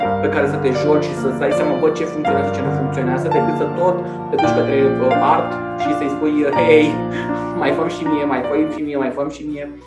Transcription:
<<
  \new Staff \with { instrumentName = "Grand piano" } { \time 3/4 \key g \minor \tempo 4 = 82 << { f''4 d''4 d''4 | f''4. a''4. | g''4 f''4 f''4 | bes''4. r8 bes''8 d''8 | } \\ { bes'4. r4. | bes'4. f''4. | d''4. r4. | d''4. r4. | } >> }
  \new Staff \with { instrumentName = "Grand piano" } { \clef bass \time 3/4 \key g \minor g,8 d8 f8 bes8 f4 | g,8 d8 f8 bes8 f4 | bes,8 f8 d'8 f'8 d'4 | bes,8 f8 d'8 f'8 d'4 | }
>>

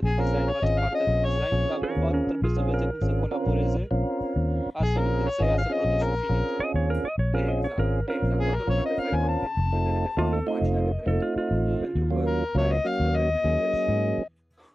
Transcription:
<<
  \new Staff \with { instrumentName = "Harmonica" } { \time 4/4 \key bes \minor \tempo 4 = 101 aes'16 bes'8 des''16 ees''16 f''16 ees''8 des''4 r4 | r1 | aes'16 bes'8 des''16 ees''16 f''16 ees''8 bes'4 r4 | r2 aes'16 bes'16 des''16 ees''16 f''16 aes''16 a''8~ |
a''4. r2 r8 | r8 bes'8 des''16 ees''16 f''8 ees''2 | }
  \new Staff \with { instrumentName = "Electric slide guitar" } { \time 4/4 \key bes \minor r2. <bes' des''>8 <des' bes'>8 | <f' aes'>8 bes'2 r4. | r2. ees''16 des''16 bes'16 ees''16 | des''16 bes'16 ees''16 des''16 bes'8 bes'8 r2 |
r4 f'16 a'16 ees''4 a'16 f'16 f'4~ | f'16 r2. r8. | }
  \new Staff \with { instrumentName = "Tonewheel organ" } { \time 4/4 \key bes \minor r16 <c' des' f' aes'>8 r16 <c' des' f' aes'>8 <c' des' f' aes'>8. r16 <c' des' f' aes'>4~ <c' des' f' aes'>16 r16 | r16 <c' des' f' aes'>8 r16 <c' des' f' aes'>8 <c' des' f' bes'>8. r16 <c' des' f' bes'>4~ <c' des' f' bes'>16 r16 | r16 <c' des' f' aes'>8 r16 <c' des' f' aes'>8 <c' des' f' aes'>8. r16 <c' des' f' aes'>4~ <c' des' f' aes'>16 r16 | r16 <c' des' f' aes'>8 r16 <c' des' f' aes'>8 <c' des' f' bes'>8. r16 <c' des' f' bes'>4~ <c' des' f' bes'>16 r16 |
r16 <a c' ees' f'>8 r16 <a c' ees' f'>8 <a c' ees' f'>8. r16 <a c' ees' f'>4~ <a c' ees' f'>16 r16 | r16 <ges bes des' f'>8 r16 <ges bes des' f'>8 <ges bes des' ges'>8. r16 <ges bes des' aes'>4~ <ges bes des' aes'>16 r16 | }
  \new Staff \with { instrumentName = "Fingered electric bass" } { \clef bass \time 4/4 \key bes \minor bes,,4 aes,,8 r16 bes,,8. bes,,16 r8 ees,8 r16 | bes,,4 aes,,8 r16 bes,,8. bes,,16 r8 ees,8 r16 | bes,,4 aes,,8 r16 bes,,8. bes,,16 r8 ees,8 r16 | bes,,4 aes,,8 r16 bes,,8. bes,,16 r8 ees,8 r16 |
f,,4 ees,8 r16 f,,8. f,,16 r8 a,,8 r16 | ees,4 des,8 r16 ees,8. ees,16 r8 aes,8 r16 | }
>>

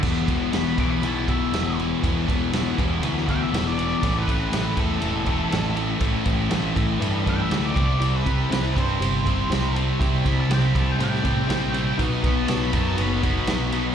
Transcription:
<<
  \new Staff \with { instrumentName = "Lead electric guitar" } { \time 4/4 \key e \minor \tempo 4 = 120 r4 b''8 d'''16 b''16 a''8 e''4 r8 | r2 r8 g''16 e''8 d''8.~ | d''16 b'4~ b'16 a'2 r8 | r2 r8 g''16 e''8 d''8.~ |
d''16 b'4~ b'16 c''2 r8 | r8 b''16 a''16 g''16 b''16 a''16 g''16 g''2 | r8 b''16 a''16 a''16 b''16 a''16 a''16 b''2 | }
  \new Staff \with { instrumentName = "Reed electric piano" } { \time 4/4 \key e \minor r1 | r1 | r1 | r1 |
<e' g' c''>4 <e' g' c''>4 <e' g' c''>4 <e' g' c''>4 | <e' g' c''>4 <e' g' c''>4 <e' g' c''>4 <e' g' c''>4 | <dis' fis' b'>4 <dis' fis' b'>4 <dis' fis' b'>4 <dis' fis' b'>4 | }
  \new Staff \with { instrumentName = "Overdriven electric guitar" } { \time 4/4 \key e \minor <e g b e'>8 <e g b e'>8 <e g b e'>8 <e g b e'>8 <e g b e'>8 <e g b e'>8 <e g b e'>8 <e g b e'>8 | <e g b e'>8 <e g b e'>8 <e g b e'>8 <e g b e'>8 <e g b e'>8 <e g b e'>8 <e g b e'>8 <e g b e'>8 | <a, e a c' e'>8 <a, e a c' e'>8 <a, e a c' e'>8 <a, e a c' e'>8 <a, e a c' e'>8 <a, e a c' e'>8 <a, e a c' e'>8 <a, e a c' e'>8 | <a, e a c' e'>8 <a, e a c' e'>8 <a, e a c' e'>8 <a, e a c' e'>8 <a, e a c' e'>8 <a, e a c' e'>8 <a, e a c' e'>8 <c g c' e'>8 |
<c g c' e'>8 <c g c' e'>8 <c g c' e'>8 <c g c' e'>8 <c g c' e'>8 <c g c' e'>8 <c g c' e'>8 <c g c' e'>8 | <c g c' e'>8 <c g c' e'>8 <c g c' e'>8 <c g c' e'>8 <c g c' e'>8 <c g c' e'>8 <c g c' e'>8 <c g c' e'>8 | <b, fis b dis'>8 <b, fis b dis'>8 <b, fis b dis'>8 <b, fis b dis'>8 <b, fis b dis'>8 <b, fis b dis'>8 <b, fis b dis'>8 <b, fis b dis'>8 | }
  \new Staff \with { instrumentName = "Overdriven electric guitar" } { \clef bass \time 4/4 \key e \minor <e, b, e>8 <e, b, e>8 <e, b, e>8 <e, b, e>8 <e, b, e>8 <e, b, e>8 <e, b, e>8 <e, b, e>8 | <e, b, e>8 <e, b, e>8 <e, b, e>8 <e, b, e>8 <e, b, e>8 <e, b, e>8 <e, b, e>8 <e, b, e>8 | <a, e a>8 <a, e a>8 <a, e a>8 <a, e a>8 <a, e a>8 <a, e a>8 <a, e a>8 <a, e a>8 | <a, e a>8 <a, e a>8 <a, e a>8 <a, e a>8 <a, e a>8 <a, e a>8 <a, e a>8 <c g c'>8 |
<c g c'>8 <c g c'>8 <c g c'>8 <c g c'>8 <c g c'>8 <c g c'>8 <c g c'>8 <c g c'>8 | <c g c'>8 <c g c'>8 <c g c'>8 <c g c'>8 <c g c'>8 <c g c'>8 <c g c'>8 <c g c'>8 | <b, fis b>8 <b, fis b>8 <b, fis b>8 <b, fis b>8 <b, fis b>8 <b, fis b>8 <b, fis b>8 <b, fis b>8 | }
  \new Staff \with { instrumentName = "Picked electric bass" } { \clef bass \time 4/4 \key e \minor e,,8 e,,8 e,,8 b,,8 b,,4 e,,4 | e,,8 e,,8 e,,8 e,,8 d,4 e,,4 | a,,8 a,,8 a,,8 e,8 e,,4 a,,4 | a,,8 a,,8 a,,8 a,,8 g,4 d,8 c,8 |
c,8 c,8 c,8 g,8 g,,4 c,4 | c,8 c,8 c,8 c,8 a,4 ais,,4 | b,,8 b,,8 b,,8 fis,8 fis,,4 b,,4 | }
  \new DrumStaff \with { instrumentName = "Drums" } \drummode { \time 4/4 <cymc bd>8 <bd cymr>8 <cymr sn>8 <bd cymr>8 cymr8 <bd cymr>8 <cymr sn>8 cymr8 | <bd cymr>8 <bd cymr>8 <cymr sn>8 <bd cymr>8 cymr16 sn16 <bd cymr>8 <cymr sn>8 cymr8 | <bd cymr>8 <bd cymr>8 <cymr sn>8 <bd cymr>8 cymr8 <bd cymr>8 <cymr sn>8 cymr8 | <bd cymr>8 <bd cymr>8 <cymr sn>8 <bd cymr>8 cymr8 <bd cymr>8 <cymr sn>8 <bd cymr>8 |
cymr8 <bd cymr>8 <cymr sn>8 <bd cymr>8 cymr8 <bd cymr>8 <cymr sn>8 cymr8 | <bd cymr>8 <bd cymr>8 <cymr sn>8 <bd cymr>8 cymr16 sn16 <bd cymr>8 <cymr sn>8 cymr8 | <bd cymr>8 <bd cymr>8 <cymr sn>8 <bd cymr>8 cymr8 <bd cymr>8 <cymr sn>8 cymr8 | }
>>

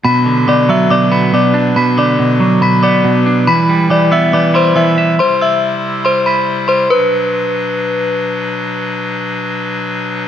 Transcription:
<<
  \new Staff \with { instrumentName = "Synth bell" } { \time 4/4 \key b \phrygian \tempo 4 = 140 <b'' b'''>4 <d'' d'''>8 <e'' e'''>8 <d'' d'''>8 <b'' b'''>8 <d'' d'''>4 | <b'' b'''>8 <d'' d'''>4. <b'' b'''>8 <d'' d'''>4. | <b'' b'''>4 <d'' d'''>8 <e'' e'''>8 <d'' d'''>8 <c'' c'''>8 <e'' e'''>4 | <c'' c'''>8 <e'' e'''>4. <c'' c'''>8 <b'' b'''>4 <c'' c'''>8 |
b'2. r4 | r1 | }
  \new Staff \with { instrumentName = "Pipe organ" } { \time 4/4 \key b \phrygian d'1~ | d'1 | e'1 | e'1 |
r1 | r1 | }
  \new Staff \with { instrumentName = "Pipe organ" } { \clef bass \time 4/4 \key b \phrygian << { <b, b'>1~ | <b, b'>1~ | <b, b'>1 | <c c''>1 |
<b, fis d' b'>1~ | <b, fis d' b'>1 | } \\ { fis1~ | fis1 | g1~ | g1 |
r1 | r1 | } >> }
  \new Staff \with { instrumentName = "Clean electric guitar" } { \clef bass \time 4/4 \key b \phrygian b,8 d8 b,8 fis8 b,8 b8 b,8 d'8 | b,8 d8 b,8 fis8 b,8 b8 b,8 d'8 | e8 g8 e8 b8 e8 e'8 e8 e''8 | r1 |
r1 | r1 | }
>>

